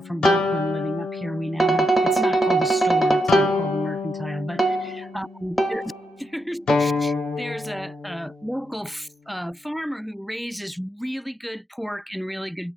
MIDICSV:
0, 0, Header, 1, 3, 480
1, 0, Start_track
1, 0, Tempo, 500000
1, 10197, End_track
2, 0, Start_track
2, 0, Title_t, "Shamisen"
2, 0, Program_c, 0, 106
2, 0, Note_on_c, 0, 66, 71
2, 211, Note_off_c, 0, 66, 0
2, 242, Note_on_c, 0, 67, 81
2, 1506, Note_off_c, 0, 67, 0
2, 1535, Note_on_c, 0, 66, 71
2, 1607, Note_off_c, 0, 66, 0
2, 1618, Note_on_c, 0, 66, 50
2, 1707, Note_off_c, 0, 66, 0
2, 1717, Note_on_c, 0, 66, 53
2, 1801, Note_off_c, 0, 66, 0
2, 1810, Note_on_c, 0, 66, 48
2, 1874, Note_off_c, 0, 66, 0
2, 1886, Note_on_c, 0, 66, 53
2, 1969, Note_off_c, 0, 66, 0
2, 1980, Note_on_c, 0, 66, 46
2, 2065, Note_off_c, 0, 66, 0
2, 2077, Note_on_c, 0, 66, 48
2, 2131, Note_off_c, 0, 66, 0
2, 2143, Note_on_c, 0, 66, 42
2, 2227, Note_off_c, 0, 66, 0
2, 2239, Note_on_c, 0, 66, 43
2, 2310, Note_off_c, 0, 66, 0
2, 2321, Note_on_c, 0, 66, 40
2, 2391, Note_off_c, 0, 66, 0
2, 2403, Note_on_c, 0, 66, 46
2, 2498, Note_off_c, 0, 66, 0
2, 2509, Note_on_c, 0, 66, 40
2, 2582, Note_off_c, 0, 66, 0
2, 2594, Note_on_c, 0, 66, 50
2, 2682, Note_off_c, 0, 66, 0
2, 2700, Note_on_c, 0, 66, 50
2, 2775, Note_off_c, 0, 66, 0
2, 2786, Note_on_c, 0, 66, 57
2, 2868, Note_off_c, 0, 66, 0
2, 2894, Note_on_c, 0, 66, 51
2, 2967, Note_off_c, 0, 66, 0
2, 2981, Note_on_c, 0, 66, 61
2, 3055, Note_off_c, 0, 66, 0
2, 3190, Note_on_c, 0, 67, 72
2, 4381, Note_off_c, 0, 67, 0
2, 4408, Note_on_c, 0, 66, 65
2, 5331, Note_off_c, 0, 66, 0
2, 5356, Note_on_c, 0, 67, 64
2, 6384, Note_off_c, 0, 67, 0
2, 6428, Note_on_c, 0, 62, 46
2, 7589, Note_off_c, 0, 62, 0
2, 7589, Note_on_c, 0, 63, 46
2, 7896, Note_off_c, 0, 63, 0
2, 7896, Note_on_c, 0, 62, 46
2, 8242, Note_off_c, 0, 62, 0
2, 8242, Note_on_c, 0, 63, 46
2, 8559, Note_off_c, 0, 63, 0
2, 8559, Note_on_c, 0, 62, 46
2, 9707, Note_off_c, 0, 62, 0
2, 10197, End_track
3, 0, Start_track
3, 0, Title_t, "Koto"
3, 0, Program_c, 1, 107
3, 0, Note_on_c, 1, 54, 43
3, 0, Note_on_c, 1, 61, 35
3, 221, Note_on_c, 1, 55, 49
3, 868, Note_off_c, 1, 61, 0
3, 1440, Note_off_c, 1, 54, 0
3, 3140, Note_off_c, 1, 55, 0
3, 3152, Note_on_c, 1, 55, 44
3, 6396, Note_off_c, 1, 55, 0
3, 6408, Note_on_c, 1, 50, 40
3, 9653, Note_off_c, 1, 50, 0
3, 10197, End_track
0, 0, End_of_file